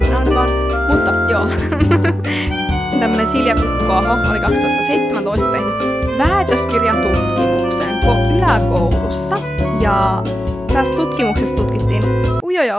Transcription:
<<
  \new Staff \with { instrumentName = "Harmonica" } { \time 4/4 \key a \dorian \tempo 4 = 135 c''8 d''4 f''2 r8 | r4. g''8 fis''4 e''4 | d''4 f''4 gis''4. r8 | e''8 d''4 c''4 d''8 e''8 d''8 |
ees''8 c''8 d''8 g''4. r4 | \key d \major r4 b'8 cis''8 e''8 r4. | c''8 d''8 fis''8 r4 c''4 e''8 | }
  \new Staff \with { instrumentName = "Nylon-string guitar" } { \time 4/4 \key a \dorian << { <bes ees' g'>8 <bes ees' g'>4. <a ees' g'>4 <a ees' g'>8 r8 | <fis b d'>8 r8 <fis b d'>4. <fis b d'>4 <f a d'>8~ | <f a d'>8 <f a d'>4. <c' d' gis'>8 r8 <c' d' gis'>8 r8 | <c' g' b'>8 r8 <c' g'>4. <c' g' b'>4 <fis c' f'>8~ |
<fis c' f'>8 <fis c' f'>4. <g cis' eis'>4 <g cis' eis'>4 | \key d \major <fis cis' e'>4 r8 <fis cis' e'>4. <fis cis' e'>4 | <c' fis' b'>4 r8 <c' fis' b'>4. <c' fis' b'>4 | } \\ { c2 f2 | g,2 d2 | b,2 e2 | a2 e2 |
aes,2 a,2 | d2 a,2 | d2 a,2 | } >> }
  \new Staff \with { instrumentName = "Upright bass" } { \clef bass \time 4/4 \key a \dorian c,2 f,2 | g,2 d,2 | b,,2 e,2 | a,,2 e,2 |
aes,,2 a,,2 | \key d \major d,2 a,,8 a,,4. | d,2 a,,8 a,,4. | }
  \new DrumStaff \with { instrumentName = "Drums" } \drummode { \time 4/4 <hh bd ss>8 hh8 hh8 <hh ss>8 <hh bd>8 hh8 hh8 <hh bd ss>8 | <hh bd>8 hh8 <hh ss>8 <hh bd>8 <hh bd>8 hh8 <hh ss>8 hh8 | <hh bd ss>8 hh8 hh8 <hh bd ss>8 <hh bd>8 hh8 hh8 <hh ss>8 | <hh bd>8 hh8 <hh ss>8 <hh bd>8 <hh bd>8 hh8 <hh ss>8 hh8 |
<hh bd ss>8 hh8 hh8 <hh ss>8 <hh bd>8 hh8 \tuplet 3/2 { sn8 toml8 tomfh8 } | <hh bd>8 hh8 <hh ss>8 <hh bd>8 <hh bd>8 hh8 <hh ss>8 <hh bd>8 | <hh bd ss>8 hh8 hh8 <hh bd ss>8 <hh bd>8 hh8 hh8 <hh bd ss>8 | }
>>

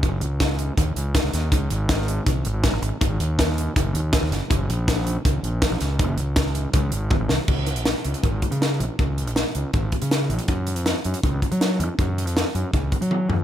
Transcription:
<<
  \new Staff \with { instrumentName = "Fingered electric bass" } { \clef bass \time 4/4 \key des \major \tempo 4 = 161 ges,,8 des,4. ees,8 des,8. des,16 ees,8 | des,8 aes,,4. c,8 aes,,8. aes,,16 aes,,16 r16 | aes,,8 ees,4. ges,,8 ees,8. ees,16 ges,,16 r16 | ges,,8 bes,,4. des,8 bes,,8. bes,,16 des,8 |
ges,,8 des,4. des,8 aes,,8. aes,,16 c,16 r16 | des,8. bes,,8 r16 des,16 r16 aes,,8 r16 des8. bes,,16 r16 | des,8. bes,,8 r16 des,16 r16 aes,,8 r16 des8. bes,,16 r16 | ges,8. f,8 r16 ges,16 r16 des,8 r16 ges8. f,16 r16 |
ges,8. f,8 r16 ges,16 r16 des,8 r16 ges8. f,16 r16 | }
  \new DrumStaff \with { instrumentName = "Drums" } \drummode { \time 4/4 <hh bd>8 hh8 <hh bd sn>8 hh8 <hh bd>8 hh8 <hh bd sn>8 <hh sn>8 | <hh bd>8 hh8 <hh bd sn>8 hh8 <hh bd>8 hh8 <hh bd sn>8 hh8 | <hh bd>8 hh8 <hh bd sn>8 hh8 <hh bd>8 hh8 <hh bd sn>8 <hh sn>8 | <hh bd>8 hh8 <hh bd sn>8 hh8 <hh bd>8 hh8 <hh bd sn>8 <hh sn>8 |
<hh bd>8 hh8 <hh bd sn>8 hh8 <hh bd>8 hh8 <bd tommh>8 sn8 | <cymc bd>8 hh16 hh16 <hh sn>8 hh16 hh16 <hh bd>8 <hh bd>16 hh16 <hh sn>8 hh8 | <hh bd>8 hh16 hh16 <hh sn>8 hh8 <hh bd>8 <hh bd>16 hh16 <hh sn>8 hh16 hh16 | <hh bd>8 hh16 hh16 <hh sn>8 hh16 hh16 <hh bd>8 <hh bd>16 hh16 <hh sn>8 hh8 |
<hh bd>8 hh16 hh16 <hh sn>8 hh8 <hh bd>8 <hh bd>16 hh16 tommh8 tomfh8 | }
>>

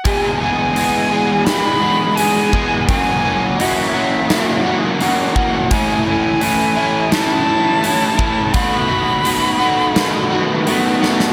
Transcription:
<<
  \new Staff \with { instrumentName = "Flute" } { \time 4/4 \key e \major \tempo 4 = 85 gis''8 gis''4. b''4 gis''4 | gis''4 e''2 r8 fis''8 | gis''8 gis''4. a''2 | b''2. r4 | }
  \new Staff \with { instrumentName = "Overdriven electric guitar" } { \time 4/4 \key e \major <e, b, e gis b gis'>8 <e gis b gis'>8 <e gis b gis'>8 <e gis b gis'>8 <e, b, e gis b gis'>8 <e gis b gis'>8 <e gis b gis'>8 <e gis b gis'>8 | <fis, cis e ais cis' fis'>8 <e ais cis' fis'>8 <e ais cis' fis'>8 <e ais cis' fis'>8 <fis, cis e ais cis' fis'>8 <e ais cis' fis'>8 <e ais cis' fis'>8 <e ais cis' fis'>8 | <a, e a cis' e'>8 <a cis' e'>8 <e a cis' e'>8 <a cis' e'>8 <a, e a cis' e'>8 <a cis' e'>8 <e a cis' e'>8 <a cis' e'>8 | <b, dis a b fis'>8 <a b fis'>8 <dis a b fis'>8 <a b fis'>8 <b, dis a b fis'>8 <a b fis'>8 <dis a b fis'>8 <a b fis'>8 | }
  \new DrumStaff \with { instrumentName = "Drums" } \drummode { \time 4/4 <hho bd>4 hho4 <hho sn>4 hho8 bd8 | <hho bd>4 hho4 <hho sn>4 hho8 bd8 | <hho bd>4 hho4 <hho sn>4 hho8 bd8 | <hho bd>4 hho4 <hho sn>4 hho8 sn16 sn16 | }
>>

